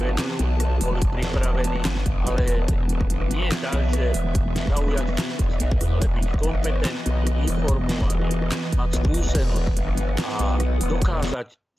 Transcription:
Already playing: wobble bass G1, ambient pad E3 B3 B4 A5
0.09 cross-stick
0.18 snare, clap, closed hi-hat
0.39 wobble bass B1, closed hi-hat
0.60 cross-stick, closed hi-hat
0.81 wobble bass E1, open hi-hat
1.02 kick, closed hi-hat
1.23 snare, closed hi-hat
1.34 kick, cross-stick
1.43 wobble bass E1, closed hi-hat
1.55 cross-stick
1.64 closed hi-hat
1.76 cross-stick
1.85 wobble bass G1, snare, clap, closed hi-hat
2.06 wobble bass G1, kick, closed hi-hat
2.27 closed hi-hat
2.38 kick
2.47 wobble bass E1, cross-stick, open hi-hat
2.68 wobble bass E1, ambient pad E5, kick, closed hi-hat
2.89 closed hi-hat
3.01 kick, cross-stick
3.10 wobble bass G1, closed hi-hat
3.21 cross-stick
3.31 closed hi-hat
3.42 cross-stick
3.52 snare, clap, closed hi-hat
3.72 wobble bass B1, closed hi-hat
3.93 cross-stick, closed hi-hat
4.14 wobble bass E1, open hi-hat
4.35 kick, closed hi-hat
4.56 snare, closed hi-hat
4.67 kick, cross-stick
4.77 wobble bass E1, closed hi-hat
4.88 cross-stick
4.97 closed hi-hat
5.09 cross-stick
5.18 snare, clap, closed hi-hat
5.39 wobble bass E1, kick, closed hi-hat
5.60 wobble bass B1, closed hi-hat
5.71 kick
5.81 wobble bass E2, cross-stick, open hi-hat
6.02 wobble bass E1, ambient pad D#5, kick, closed hi-hat
6.22 closed hi-hat
6.34 kick, cross-stick
6.43 wobble bass G1, closed hi-hat
6.55 cross-stick
6.64 closed hi-hat
6.76 cross-stick
6.85 snare, clap, closed hi-hat
7.06 wobble bass B1, closed hi-hat
7.27 cross-stick, closed hi-hat
7.47 wobble bass E1, open hi-hat
7.68 kick, closed hi-hat
7.89 snare, closed hi-hat
8.01 kick, cross-stick
8.10 wobble bass E1, closed hi-hat
8.21 cross-stick
8.31 closed hi-hat
8.42 cross-stick
8.52 snare, clap, closed hi-hat
8.72 kick, closed hi-hat
8.93 wobble bass B1, closed hi-hat
9.05 kick
9.14 cross-stick, open hi-hat
9.26 wobble bass B1
9.35 wobble bass E1, ambient pad F#5, kick, closed hi-hat, crash
9.56 closed hi-hat
9.67 kick, cross-stick
9.77 wobble bass G1, closed hi-hat
9.88 cross-stick
9.97 closed hi-hat
10.09 cross-stick
10.18 snare, clap, closed hi-hat
10.39 wobble bass B1, closed hi-hat
10.60 cross-stick, closed hi-hat
10.81 wobble bass E1, open hi-hat
11.02 kick, closed hi-hat
11.23 snare, closed hi-hat

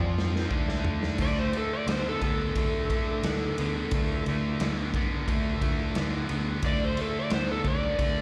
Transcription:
Already playing: fingered electric bass F2, overdriven electric guitar F3 C4 F4, tonewheel organ C4 F4 C5 F5, electric slide guitar D5
0.00 mid tom
0.16 tonewheel organ C4 F4 C5 F5, snare
0.36 snare
0.48 fingered electric bass D2, overdriven electric guitar D3 A3 D4, tonewheel organ D4 F4 A4 D5, kick
0.68 snare
0.85 floor tom
1.03 snare
1.18 fingered electric bass D2, overdriven electric guitar D3 A3, tonewheel organ E4 F4 A4, kick, crash
1.22 electric slide guitar D5
1.39 electric slide guitar C5
1.53 overdriven electric guitar D3 A3, ride
1.57 electric slide guitar A4
1.73 electric slide guitar D5
1.86 fingered electric bass D2, overdriven electric guitar D3 B3, electric slide guitar C5, snare, ride
2.09 electric slide guitar A4
2.21 fingered electric bass D2, overdriven electric guitar D3 B3, electric slide guitar A4, kick, ride
2.55 fingered electric bass D2, overdriven electric guitar D3 A3, kick, ride
2.90 overdriven electric guitar D3 A3, tonewheel organ E4 F4 A4 D5, kick, ride
3.23 fingered electric bass D2, overdriven electric guitar D3 B3, snare, ride
3.58 fingered electric bass D2, overdriven electric guitar D3 B3, ride
3.90 fingered electric bass D2, overdriven electric guitar D3 A3, tonewheel organ E4 F4 A4 D5, kick, ride
4.26 fingered electric bass D2, overdriven electric guitar D3 A3, ride
4.60 fingered electric bass D2, overdriven electric guitar D3 B3, snare, ride
4.94 overdriven electric guitar D3 B3, kick, ride
5.27 fingered electric bass D2, overdriven electric guitar D3 A3, kick, ride
5.61 fingered electric bass D2, overdriven electric guitar D3 A3, tonewheel organ E4 F4 A4 D5, kick, ride
5.95 fingered electric bass D2, overdriven electric guitar D3 B3, snare, ride
6.29 fingered electric bass D2, overdriven electric guitar D3 B3, ride
6.61 fingered electric bass D2, overdriven electric guitar D3 A3, tonewheel organ E4 F4 A4 D5, kick, ride
6.66 electric slide guitar D5
6.85 electric slide guitar C5
6.97 overdriven electric guitar D3 A3, ride
7.01 electric slide guitar A4
7.19 electric slide guitar D5
7.30 fingered electric bass D2, overdriven electric guitar D3 B3, electric slide guitar C5, snare, ride
7.51 electric slide guitar A4
7.64 fingered electric bass D2, overdriven electric guitar D3 B3, electric slide guitar D5, kick, ride
7.98 fingered electric bass D2, overdriven electric guitar D3 A3, kick, ride

